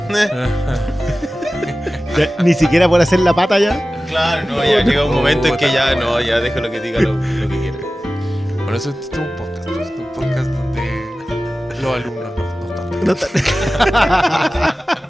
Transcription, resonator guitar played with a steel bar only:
0, 0, Header, 1, 2, 480
1, 0, Start_track
1, 0, Key_signature, 0, "major"
1, 0, Tempo, 542005
1, 391, Time_signature, 4, 2, 24, 8
1, 8078, Key_signature, -1, "major"
1, 12989, End_track
2, 0, Start_track
2, 0, Title_t, "Resonator guitar played with a steel bar"
2, 0, Program_c, 0, 25
2, 0, Note_on_c, 0, 77, 101
2, 214, Note_off_c, 0, 77, 0
2, 218, Note_on_c, 0, 76, 86
2, 883, Note_on_c, 0, 75, 71
2, 896, Note_off_c, 0, 76, 0
2, 1034, Note_off_c, 0, 75, 0
2, 1034, Note_on_c, 0, 74, 71
2, 1277, Note_off_c, 0, 74, 0
2, 1280, Note_on_c, 0, 76, 82
2, 1361, Note_off_c, 0, 76, 0
2, 1365, Note_on_c, 0, 77, 81
2, 2099, Note_off_c, 0, 77, 0
2, 2343, Note_on_c, 0, 79, 105
2, 2724, Note_on_c, 0, 83, 103
2, 2727, Note_off_c, 0, 79, 0
2, 2807, Note_off_c, 0, 83, 0
2, 2817, Note_on_c, 0, 83, 99
2, 2915, Note_off_c, 0, 83, 0
2, 2915, Note_on_c, 0, 84, 99
2, 3196, Note_off_c, 0, 84, 0
2, 3199, Note_on_c, 0, 81, 95
2, 3237, Note_off_c, 0, 81, 0
2, 3282, Note_on_c, 0, 79, 105
2, 3667, Note_off_c, 0, 79, 0
2, 3670, Note_on_c, 0, 81, 88
2, 3761, Note_off_c, 0, 81, 0
2, 3767, Note_on_c, 0, 79, 102
2, 4062, Note_on_c, 0, 77, 96
2, 4066, Note_off_c, 0, 79, 0
2, 4391, Note_on_c, 0, 81, 91
2, 4398, Note_off_c, 0, 77, 0
2, 4525, Note_off_c, 0, 81, 0
2, 4536, Note_on_c, 0, 79, 102
2, 4864, Note_off_c, 0, 79, 0
2, 4867, Note_on_c, 0, 77, 83
2, 5011, Note_off_c, 0, 77, 0
2, 5014, Note_on_c, 0, 76, 87
2, 5184, Note_off_c, 0, 76, 0
2, 5187, Note_on_c, 0, 74, 92
2, 5664, Note_off_c, 0, 74, 0
2, 5675, Note_on_c, 0, 74, 92
2, 5969, Note_on_c, 0, 72, 77
2, 5981, Note_off_c, 0, 74, 0
2, 7560, Note_off_c, 0, 72, 0
2, 8086, Note_on_c, 0, 72, 94
2, 8571, Note_on_c, 0, 76, 90
2, 8576, Note_off_c, 0, 72, 0
2, 9049, Note_off_c, 0, 76, 0
2, 9052, Note_on_c, 0, 74, 95
2, 9492, Note_off_c, 0, 74, 0
2, 9539, Note_on_c, 0, 72, 89
2, 9920, Note_off_c, 0, 72, 0
2, 9920, Note_on_c, 0, 70, 89
2, 10011, Note_off_c, 0, 70, 0
2, 10014, Note_on_c, 0, 74, 89
2, 11704, Note_off_c, 0, 74, 0
2, 11935, Note_on_c, 0, 74, 101
2, 12409, Note_off_c, 0, 74, 0
2, 12412, Note_on_c, 0, 77, 99
2, 12878, Note_off_c, 0, 77, 0
2, 12881, Note_on_c, 0, 76, 108
2, 12989, Note_off_c, 0, 76, 0
2, 12989, End_track
0, 0, End_of_file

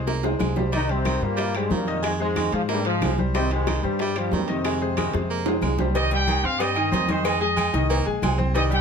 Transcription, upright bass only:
0, 0, Header, 1, 2, 480
1, 0, Start_track
1, 0, Key_signature, -3, "minor"
1, 0, Tempo, 325733
1, 1079, Time_signature, 4, 2, 24, 8
1, 12977, End_track
2, 0, Start_track
2, 0, Title_t, "Upright bass"
2, 0, Program_c, 0, 32
2, 0, Note_on_c, 0, 36, 92
2, 538, Note_off_c, 0, 36, 0
2, 581, Note_on_c, 0, 36, 91
2, 1709, Note_off_c, 0, 36, 0
2, 1783, Note_on_c, 0, 43, 96
2, 2462, Note_off_c, 0, 43, 0
2, 2506, Note_on_c, 0, 41, 99
2, 3633, Note_off_c, 0, 41, 0
2, 3711, Note_on_c, 0, 44, 91
2, 4387, Note_off_c, 0, 44, 0
2, 4435, Note_on_c, 0, 36, 100
2, 5557, Note_off_c, 0, 36, 0
2, 5644, Note_on_c, 0, 43, 97
2, 6314, Note_off_c, 0, 43, 0
2, 6354, Note_on_c, 0, 41, 96
2, 7476, Note_off_c, 0, 41, 0
2, 7568, Note_on_c, 0, 41, 92
2, 8235, Note_off_c, 0, 41, 0
2, 8280, Note_on_c, 0, 36, 94
2, 9397, Note_off_c, 0, 36, 0
2, 9473, Note_on_c, 0, 43, 93
2, 10145, Note_off_c, 0, 43, 0
2, 10192, Note_on_c, 0, 41, 91
2, 11310, Note_off_c, 0, 41, 0
2, 11399, Note_on_c, 0, 36, 109
2, 11843, Note_off_c, 0, 36, 0
2, 11877, Note_on_c, 0, 34, 78
2, 12099, Note_off_c, 0, 34, 0
2, 12120, Note_on_c, 0, 36, 103
2, 12977, Note_off_c, 0, 36, 0
2, 12977, End_track
0, 0, End_of_file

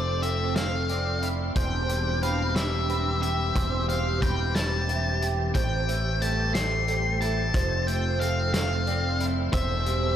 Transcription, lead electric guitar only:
0, 0, Header, 1, 2, 480
1, 0, Start_track
1, 0, Key_signature, 0, "major"
1, 0, Tempo, 664452
1, 1130, Time_signature, 6, 3, 24, 8
1, 7335, End_track
2, 0, Start_track
2, 0, Title_t, "Lead electric guitar"
2, 0, Program_c, 0, 29
2, 0, Note_on_c, 0, 74, 56
2, 150, Note_off_c, 0, 74, 0
2, 162, Note_on_c, 0, 76, 72
2, 388, Note_off_c, 0, 76, 0
2, 403, Note_on_c, 0, 77, 53
2, 918, Note_off_c, 0, 77, 0
2, 1129, Note_on_c, 0, 79, 60
2, 1609, Note_off_c, 0, 79, 0
2, 1612, Note_on_c, 0, 77, 76
2, 1847, Note_off_c, 0, 77, 0
2, 1850, Note_on_c, 0, 76, 58
2, 2320, Note_off_c, 0, 76, 0
2, 2328, Note_on_c, 0, 76, 71
2, 2782, Note_off_c, 0, 76, 0
2, 2809, Note_on_c, 0, 77, 67
2, 3046, Note_off_c, 0, 77, 0
2, 3049, Note_on_c, 0, 79, 78
2, 3285, Note_on_c, 0, 81, 58
2, 3298, Note_off_c, 0, 79, 0
2, 3800, Note_off_c, 0, 81, 0
2, 4006, Note_on_c, 0, 79, 75
2, 4492, Note_on_c, 0, 81, 81
2, 4503, Note_off_c, 0, 79, 0
2, 4725, Note_off_c, 0, 81, 0
2, 4728, Note_on_c, 0, 84, 76
2, 5205, Note_off_c, 0, 84, 0
2, 5207, Note_on_c, 0, 81, 89
2, 5687, Note_on_c, 0, 79, 76
2, 5702, Note_off_c, 0, 81, 0
2, 5911, Note_off_c, 0, 79, 0
2, 5924, Note_on_c, 0, 77, 78
2, 6159, Note_off_c, 0, 77, 0
2, 6168, Note_on_c, 0, 77, 70
2, 6677, Note_off_c, 0, 77, 0
2, 6887, Note_on_c, 0, 76, 80
2, 7335, Note_off_c, 0, 76, 0
2, 7335, End_track
0, 0, End_of_file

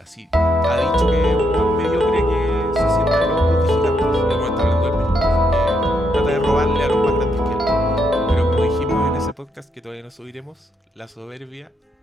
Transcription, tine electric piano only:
0, 0, Header, 1, 2, 480
1, 0, Start_track
1, 0, Tempo, 612245
1, 267, Time_signature, 2, 2, 24, 8
1, 7307, End_track
2, 0, Start_track
2, 0, Title_t, "Tine electric piano"
2, 0, Program_c, 0, 4
2, 262, Note_on_c, 0, 76, 98
2, 505, Note_on_c, 0, 74, 83
2, 511, Note_off_c, 0, 76, 0
2, 612, Note_on_c, 0, 72, 88
2, 629, Note_off_c, 0, 74, 0
2, 738, Note_on_c, 0, 71, 85
2, 743, Note_off_c, 0, 72, 0
2, 793, Note_off_c, 0, 71, 0
2, 796, Note_on_c, 0, 69, 60
2, 848, Note_on_c, 0, 71, 75
2, 854, Note_off_c, 0, 69, 0
2, 972, Note_off_c, 0, 71, 0
2, 973, Note_on_c, 0, 69, 79
2, 1094, Note_on_c, 0, 68, 69
2, 1103, Note_off_c, 0, 69, 0
2, 1210, Note_on_c, 0, 69, 85
2, 1211, Note_off_c, 0, 68, 0
2, 1447, Note_on_c, 0, 71, 84
2, 1465, Note_off_c, 0, 69, 0
2, 1567, Note_off_c, 0, 71, 0
2, 1572, Note_on_c, 0, 69, 92
2, 1694, Note_on_c, 0, 68, 75
2, 1703, Note_off_c, 0, 69, 0
2, 2034, Note_off_c, 0, 68, 0
2, 2165, Note_on_c, 0, 76, 89
2, 2398, Note_off_c, 0, 76, 0
2, 2408, Note_on_c, 0, 74, 90
2, 2441, Note_on_c, 0, 76, 74
2, 2448, Note_off_c, 0, 74, 0
2, 2459, Note_on_c, 0, 74, 91
2, 2478, Note_off_c, 0, 76, 0
2, 2520, Note_on_c, 0, 72, 76
2, 2534, Note_off_c, 0, 74, 0
2, 2643, Note_off_c, 0, 72, 0
2, 2645, Note_on_c, 0, 71, 80
2, 2892, Note_on_c, 0, 69, 85
2, 2903, Note_off_c, 0, 71, 0
2, 3012, Note_on_c, 0, 68, 73
2, 3022, Note_off_c, 0, 69, 0
2, 3126, Note_on_c, 0, 69, 92
2, 3142, Note_off_c, 0, 68, 0
2, 3249, Note_on_c, 0, 71, 75
2, 3259, Note_off_c, 0, 69, 0
2, 3377, Note_on_c, 0, 72, 79
2, 3380, Note_off_c, 0, 71, 0
2, 3603, Note_on_c, 0, 74, 73
2, 3604, Note_off_c, 0, 72, 0
2, 3948, Note_off_c, 0, 74, 0
2, 4041, Note_on_c, 0, 77, 61
2, 4088, Note_on_c, 0, 76, 87
2, 4101, Note_off_c, 0, 77, 0
2, 4332, Note_on_c, 0, 74, 86
2, 4344, Note_off_c, 0, 76, 0
2, 4449, Note_on_c, 0, 72, 81
2, 4462, Note_off_c, 0, 74, 0
2, 4568, Note_on_c, 0, 71, 78
2, 4581, Note_off_c, 0, 72, 0
2, 4818, Note_on_c, 0, 69, 80
2, 4824, Note_off_c, 0, 71, 0
2, 4930, Note_on_c, 0, 68, 71
2, 4933, Note_off_c, 0, 69, 0
2, 5050, Note_on_c, 0, 69, 88
2, 5061, Note_off_c, 0, 68, 0
2, 5280, Note_off_c, 0, 69, 0
2, 5297, Note_on_c, 0, 71, 79
2, 5407, Note_on_c, 0, 69, 88
2, 5425, Note_off_c, 0, 71, 0
2, 5521, Note_on_c, 0, 68, 66
2, 5540, Note_off_c, 0, 69, 0
2, 5867, Note_off_c, 0, 68, 0
2, 5958, Note_on_c, 0, 77, 61
2, 6012, Note_on_c, 0, 76, 79
2, 6019, Note_off_c, 0, 77, 0
2, 6241, Note_off_c, 0, 76, 0
2, 6255, Note_on_c, 0, 74, 76
2, 6371, Note_on_c, 0, 72, 85
2, 6384, Note_off_c, 0, 74, 0
2, 6497, Note_on_c, 0, 71, 70
2, 6502, Note_off_c, 0, 72, 0
2, 6675, Note_off_c, 0, 71, 0
2, 6684, Note_on_c, 0, 71, 50
2, 6724, Note_on_c, 0, 69, 76
2, 6742, Note_off_c, 0, 71, 0
2, 6972, Note_on_c, 0, 64, 61
2, 6983, Note_off_c, 0, 69, 0
2, 7307, Note_off_c, 0, 64, 0
2, 7307, End_track
0, 0, End_of_file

